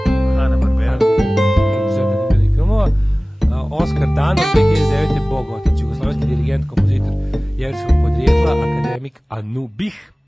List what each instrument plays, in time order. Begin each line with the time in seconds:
Already playing: steel-string acoustic guitar C5
0.05 upright bass C2, steel-string acoustic guitar C3 C4
0.62 steel-string acoustic guitar G3
1.00 steel-string acoustic guitar E4 A4
1.18 upright bass G2, steel-string acoustic guitar C3 G4
1.37 steel-string acoustic guitar C5
1.56 upright bass G2, steel-string acoustic guitar E4
1.73 steel-string acoustic guitar G3
2.30 upright bass G1, steel-string acoustic guitar G2
2.86 steel-string acoustic guitar D3
3.41 upright bass D2, steel-string acoustic guitar D3
3.79 upright bass D2, steel-string acoustic guitar G4
3.96 steel-string acoustic guitar D3
4.37 steel-string acoustic guitar G4
4.54 upright bass G1, steel-string acoustic guitar G2 A4
4.75 steel-string acoustic guitar G4
5.10 steel-string acoustic guitar D3
5.65 upright bass D2, steel-string acoustic guitar D3
6.03 upright bass D2
6.22 steel-string acoustic guitar D3
6.77 upright bass G1, steel-string acoustic guitar G2
7.33 steel-string acoustic guitar D3
7.73 steel-string acoustic guitar F4
7.89 upright bass D2, steel-string acoustic guitar D3
8.27 upright bass D2, steel-string acoustic guitar A#4
8.46 steel-string acoustic guitar D3 A#4
8.84 steel-string acoustic guitar B3